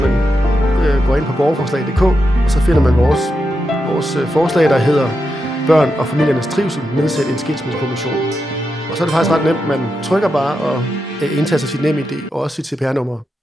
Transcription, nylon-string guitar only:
X:1
M:4/4
L:1/16
Q:1/4=78
K:Gdor
V:1 name="Nylon-string guitar"
[G,B,FA]2 F2 A2 F2 A2 F2 B,2 D,2 | [D,G]2 F2 G2 F2 G2 F2 C2 B,2 | [B,c]2 A2 B c A2 c2 G A D2 B c | [G,B,FA]16 |]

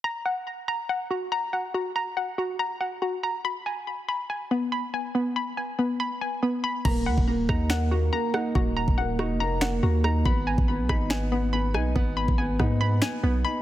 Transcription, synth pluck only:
X:1
M:4/4
L:1/8
Q:1/4=141
K:Ebm
V:1 name="Synth pluck"
b g2 b g G b g | G b g G b g G b | c' a2 c' a C c' a | C c' a C c' a C c' |
b g2 b g G b g | G b g G b g G b | c' a2 c' a C c' a | C c' a C c' a C c' |]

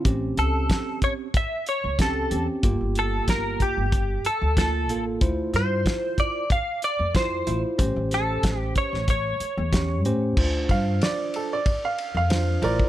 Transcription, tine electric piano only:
X:1
M:4/4
L:1/8
Q:"Swing 16ths" 1/4=93
K:Dm
V:1 name="Tine electric piano"
[^B,^CG]4 z2 [B,CG] [B,CG] | [B,FG]4 z2 [B,FA] [B,FA] | [EFc]4 z2 [EFc] [EFc] | [^CG^B]4 z2 [CG^c] [CGB] |
[DFc]4 z2 [DFc] [EFc] |]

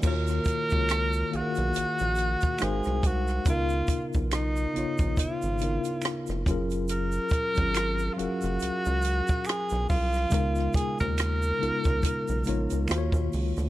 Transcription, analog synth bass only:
X:1
M:4/4
L:1/16
Q:"Swing 16ths" 1/4=70
K:Ebm
V:1 name="Analog synth bass" clef=bass
E,,2 z D,,3 C,, C,, B,,, B,,,2 z A,,, =C,, C,,2 | D,,2 z C,,3 B,,, B,,, A,,, A,,,2 z2 G,,, G,,,2- | G,,,2 z A,,,3 G,,, G,,, D,, D,,2 z2 C,, =C,,2 | D,,2 z E,,3 D,, D,, z C,, B,,, D,, E,, E,, D,, =D,, |]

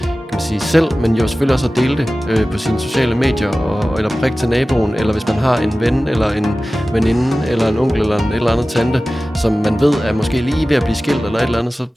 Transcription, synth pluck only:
X:1
M:4/4
L:1/8
Q:1/4=103
K:Ebm
V:1 name="Synth pluck"
[F,B,=DFB] [F,B,DFB] [F,B,DFB] [F,B,DFA] [F,B,DFB] [F,B,DFB] [F,B,DFB] [F,B,DFA] | [G,B,DEG] [G,B,DEG] [G,B,DEG] [G,B,DEF] [G,B,DEG] [G,B,DEF] [G,B,DEF] [G,B,DEG] | [F,A,CFA] [F,A,CFB] [F,A,CFA] [F,A,CFA] [F,A,DEF] [F,A,DEF] [F,A,DEF] [F,A,DEF] | [G,B,DEG] [G,B,DEG] [G,B,DEF] [G,B,DEG] [G,B,DEG] [G,B,DEG] [G,B,DEG] [F,B,=DFB]- |
[F,B,=DFB] [F,B,DFB] [F,B,DFB] [F,B,DFB] [F,B,DFB] [F,B,DFB] [F,B,DFB] [F,B,DFA] |]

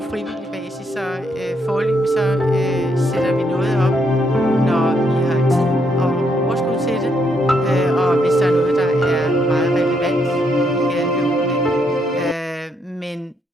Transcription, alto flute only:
X:1
M:4/4
L:1/8
Q:1/4=78
K:Ddor
V:1 name="Alto flute"
z2 G _B A2 G F | E F G A F3 z | z2 E G A4 | F3 z4 z |]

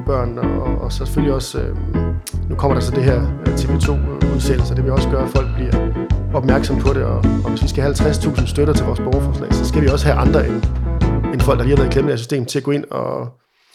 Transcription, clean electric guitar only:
X:1
M:4/4
L:1/16
Q:"Swing 16ths" 1/4=79
K:C#m
V:1 name="Clean electric guitar"
z2 [F,CEA] [F,CEA] z2 [F,CEA] z3 [E,B,DG] z3 [E,B,DG] [E,B,DG] | z2 [E,B,CG] [E,B,CG] z2 [E,B,CG] [E,B,CG] z2 [F,B,EA] [F,B,EA] z2 [F,B,EA] [F,B,EA] | z2 [A,CEA] [A,CEA] z2 [A,CEA] [A,CEA] z2 [G,B,DG] [G,B,DG] z2 [G,B,DG] [G,B,DG] | z2 [G,B,EG] [G,B,EG] z2 [G,B,EG] [G,B,EG] z2 [F,B,EA] [F,B,EA] z2 [F,B,EA] [F,B,EA] |]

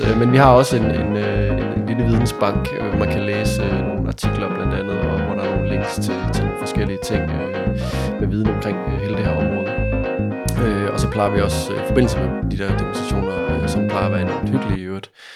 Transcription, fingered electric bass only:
X:1
M:4/4
L:1/16
Q:"Swing 16ths" 1/4=114
K:Abmix
V:1 name="Fingered electric bass" clef=bass
A,,, z2 C,, z2 E,,2 z2 A,,,2 z A,, z =A,,, | A,,, z2 C,, z2 E,,2 z2 _C,,2 =C,, z =A,,, z | A,,, z2 C,, z2 E,,2 z2 A,,,2 z A,, z =A,,, | A,,, z2 C,, z2 E,,2 z2 _C,,2 =C,, z =A,,, z |
A,,, z2 C,, z2 E,,2 z2 A,,,2 z A,, z =A,,, | A,,, z2 C,, z2 E,,2 z2 _C,,2 =C,, z =A,,, z | A,,, z2 C,, z2 E,,2 A,, z A,, G,, z A,, z =A,,, |]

